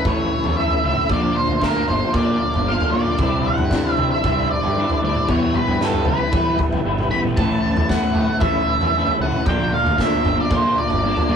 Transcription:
Already playing: C#4 A4 E5
0.05 A1 E3 A3 C#4 E4 C#5, kick, floor tom
0.44 E2, floor tom
0.57 E3 A3 C#4 E4 E5
0.70 floor tom
0.83 C#2 A3 C#4 E4 E5, low conga
0.95 mid tom, high conga
1.09 A#1 A#2 D3 A#3 D4 F4 A#4 D5 F5, kick, floor tom
1.36 C5, high conga, low conga
1.47 D2, floor tom, high conga
1.60 A#2 D3 A#3 D4 F4 A#4, kick, snare
1.88 G1 D4 F4 C5, floor tom, high conga, low conga
1.92 A#3
2.13 A#2 D3 A#3 D4 D5, kick, floor tom
2.18 F4
2.54 G1, floor tom
2.66 D3 A#3 D4 F4 F5
2.80 floor tom
2.91 A#2 F4 D5, low conga
2.95 A#3 D4
3.05 mid tom
3.18 C2 C3 E3 G3 D4 E4 C5 E5, kick, floor tom
3.45 F#5, high conga, low conga
3.58 G2, floor tom, high conga
3.71 C3 E3 G3 D4 E4, kick, snare
3.84 high conga
3.92 E5
3.97 C3 G3 D4 E4, floor tom, high conga, low conga
4.12 E5
4.23 C2 E3 G3 D4 E4, kick, floor tom
4.51 D5
4.63 G2, floor tom
4.77 E3 G3 D4 E4
4.90 floor tom
5.02 D2 G3 D4 E4 D5, low conga
5.15 mid tom, high conga
5.28 E2 B2 E3 G3 B3 E4 B4 C#5 G5, kick, floor tom, low conga
5.32 E4
5.54 B4, floor tom, high conga, low conga
5.68 G2, floor tom, high conga
5.80 E2 B2 E3 G3 B3 E4 A4, snare
5.93 floor tom, high conga
6.05 C#2 B3 E4 B4, floor tom, high conga, low conga
6.09 E3 G3
6.32 E3 G3 B3 E4, kick, floor tom
6.58 kick, floor tom
6.72 C#2, floor tom
6.84 G1 E3 G3 B3 E4
6.98 mid tom
7.10 A1 E3 G3 B3 E4 B5, low conga
7.24 mid tom, high conga
7.36 A1 A2 E3 C#5 A5, kick, floor tom
7.41 A3 C#4 E4
7.64 high conga, low conga
7.75 E2, floor tom, high conga
7.89 A2 E3 A3 C#4 F#5, kick, snare
7.94 E4
8.02 high conga
8.14 A2 E4, floor tom, high conga, low conga
8.18 A3 C#4
8.40 A1 E3 A3 E5, kick, floor tom
8.45 C#4 E4
8.80 E2, floor tom
8.95 E3 A3 C#4 E4
9.07 floor tom
9.19 C#2 C#4 E4 F#5, low conga
9.24 A3
9.32 mid tom, high conga
9.45 A#1 A#2 D3 A#3 D4 F4 D5 G5 A#5, kick, floor tom
9.49 F4
9.71 F5, high conga, low conga
9.84 D2, floor tom, high conga
9.98 A#2 D3 A#3 D4 F4 E5, kick, snare
10.09 high conga
10.24 G1 D4 F4, floor tom, high conga, low conga
10.28 A#3
10.40 D5
10.51 A#2 D3 A#3 D4 F4, kick, floor tom
10.55 C5
10.78 D5
10.90 G1, floor tom
11.04 D3 A#3 D4 F4
11.17 floor tom
11.28 A#2 F4 D5, low conga
11.32 A#3 D4

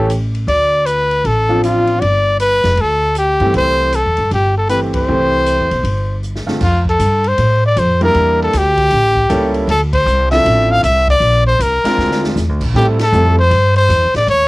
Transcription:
Already playing: A1 A4
0.10 hi-hat pedal, ride
0.35 ride
0.47 D2 D5, ride
0.86 B4, hi-hat pedal, ride
1.11 ride
1.24 A1 A4, ride
1.49 F3 C4 D4 F4
1.63 F4, hi-hat pedal, ride
1.87 ride
2.01 G1 D5, ride
2.40 B4, hi-hat pedal, ride
2.64 F1, snare, ride
2.77 D2 A4, ride
3.15 G4, hi-hat pedal, ride
3.40 G2 E3 A3 C4 G4, ride
3.54 C2 C5, ride
3.93 A4, hi-hat pedal, ride
4.05 E2
4.17 G2, ride
4.31 G1 G4, ride
4.58 A4
4.69 E3 A3 C4 G4 B4, hi-hat pedal, ride
4.94 C5, kick, ride
5.08 C2 E3 A3 C4 G4
5.46 hi-hat pedal, ride
5.59 E2
5.71 B1, ride
5.83 G1, ride
6.23 hi-hat pedal
6.36 snare
6.47 D3 A3 C4 F4, muted upright bass stroke, snare
6.61 F2 F4, kick, snare, crash
6.85 A4, kick
6.99 G2, hi-hat pedal, ride
7.24 C5, ride
7.38 A2, ride
7.66 D5
7.76 F2 C5, hi-hat pedal, ride
8.01 G3 A#3 D4 E4 A#4, ride
8.14 E2, ride
8.42 A4
8.53 D2, snare, hi-hat pedal, ride
8.58 G4
8.77 kick, ride
8.90 A1, ride
9.16 kick
9.30 C#2 G3 A#3 C#4 E4 A4, hi-hat pedal, ride
9.54 ride
9.67 D2 A4, ride
9.93 C5, kick, ride
10.06 C2, hi-hat pedal
10.31 F3 C4 D4 E4 A4 E5, snare, ride
10.45 A1, ride
10.71 F5
10.83 C2 E5, hi-hat pedal, ride
11.08 D5, kick
11.20 A#1, ride
11.47 C5
11.59 C2 A#4, hi-hat pedal, ride
11.84 G#3 C4 D4 F4 A#4, muted upright bass stroke, snare, ride
11.97 D2, snare
12.11 snare
12.24 snare
12.36 E2, snare, hi-hat pedal
12.49 D2
12.61 A#1, kick, crash
12.74 A2 G3 A3 C4 E4 G4 A4
12.99 A4, snare, ride
13.13 F2 G3 A3 C4 E4 A4, hi-hat pedal
13.39 C5
13.51 G2, ride
13.76 C5, ride
13.89 E2, hi-hat pedal, ride
14.03 C2
14.14 A1 D5, snare, ride
14.27 D#2 C#5, ride

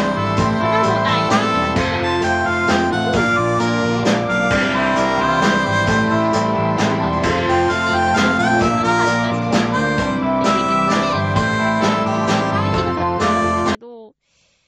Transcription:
Already playing: C2 C3 E3 G3 D4 E4 G4 C5 D5 E5 C6
0.14 G#1 G3 A4
0.26 tambourine
0.36 A1 A2 E3 G3 C4 E4 G4 A4 C5 G5, kick, closed hi-hat, tambourine
0.60 A1 E4 A4
0.72 tambourine
0.82 A1 E3 G3 C4 G4 A4 C5, closed hi-hat, tambourine
0.86 E4 C5
1.06 A1 E3 G3 C4 E4 A4
1.28 A1 E3 G3 C4 E4 G4 A4 C5, snare, closed hi-hat, tambourine
1.51 E1 G3
1.65 tambourine
1.74 F1 F2 C3 F3 A3 C4 F4 A4 C5 F5, kick, crash, tambourine
1.97 F1 F4
2.03 A5
2.12 tambourine
2.20 F1 F3 A3 C4 F4 A4 C5, closed hi-hat, tambourine
2.24 G5
2.44 F1 F3 A3 C4 F4 F5
2.65 F1 F3 A3 C4 F4 A4 C5, snare, closed hi-hat, tambourine
2.70 G5
2.89 A1 F3 A3 C4 F4 F#5
3.00 tambourine
3.12 A#1 A#2 D3 A#3 D4 F4 A#4 D5 F5 D6, kick, closed hi-hat, tambourine
3.37 A#1 F4 D5
3.58 A#1 D3 A#3 D4 F4 A#4 D5, closed hi-hat, tambourine
3.81 A#1 D3 A#3 D4 F4
4.01 D3 A#3 D4 F4 A#4 D5, closed hi-hat, tambourine
4.05 A#1, snare
4.28 B1 A#3 F5
4.49 C2 C3 E3 G3 D4 E4 C5 D5 E5 G5, kick, tambourine, crash
4.73 C2 E4 C5
4.86 tambourine
4.93 C2 E3 G3 D4 E4 C5 D5, closed hi-hat, tambourine
4.98 A#4
5.20 C2 E3 C5
5.39 C2 E3 G3 D4 E4 C5 D5, snare, closed hi-hat, tambourine
5.66 G#1 G3
5.76 tambourine
5.85 A1 A2 E3 G3 C4 E4 G4 A4 C5 G5, kick, closed hi-hat, tambourine
5.89 A4 C6
6.11 A1 E4
6.22 tambourine
6.31 A1 E3 G3 C4 E4 G4 A4 D5, closed hi-hat, tambourine
6.54 A1 E3 E5
6.76 A1 E3 G3 C4 E4 G4 A4 D5 G5, snare, closed hi-hat, tambourine
6.99 E1 G3 C4 E4 A5
7.13 tambourine
7.21 F1 F2 C3 F3 A3 C4 F4 A4 C5 F5, kick, tambourine, crash
7.47 F1 F4 G5
7.59 tambourine
7.67 F1 F3 A3 C4 F4 A4 C5 F5, closed hi-hat, tambourine
7.92 F1 F3 G5
8.13 F1 F3 A3 C4 F4 A4 C5 F5, snare, closed hi-hat, tambourine
8.18 F4
8.37 A#1 F3 A3 C4 F4 G5
8.50 tambourine
8.58 A#1 A#2 D3 A#3 D4 F4 A#4 D5 E5 D6, kick, closed hi-hat, tambourine
8.84 A#1 F4 A#4
9.03 A#1 D3 A#3 F4 A#4 D5, closed hi-hat, tambourine
9.07 D4 F4
9.30 A#1 D3 A#3 D4 F4
9.42 tambourine
9.50 A#1 D3 A#3 D4 F4 A#4 D5, snare, closed hi-hat, tambourine
9.73 D2 C5
9.78 A#3
9.97 C2 C3 E3 G3 D4 E4 C5 D5 E5 G5 D6, kick, closed hi-hat
10.21 C2 E4
10.43 C2 E3 G3 D4 E4 C5 D5 E5, snare, closed hi-hat
10.66 C2 E3 G3 D4 E4
10.87 C2 E3 G3 D4 E4 C5 D5 E5, snare, closed hi-hat
10.92 E4
11.13 G1 G3 C5
11.33 A1 A2 E3 G3 C4 E4 G4 A4 C5 C6, kick, closed hi-hat
11.60 A1 E4
11.79 A1 E3 G3 C4 E4 G4 A4 C5, snare, closed hi-hat
12.04 A1 E3 G4
12.25 A1 E3 G3 C4 E4 G4 A4 C5, snare, closed hi-hat
12.48 G1 G3 C4 E4
12.52 A4
12.71 F1 F2 C3 F3 A3 C4 F4 A4 C5 F5, kick, closed hi-hat
12.97 F1 F4
13.17 F1 F3 A3 C4 F4 A4 C5, snare, closed hi-hat
13.21 D5
13.42 F1 F3 A3 C4 F4
13.63 F1 F3 A3 C4 F4 A4 C5, snare, closed hi-hat
13.69 F4 C5

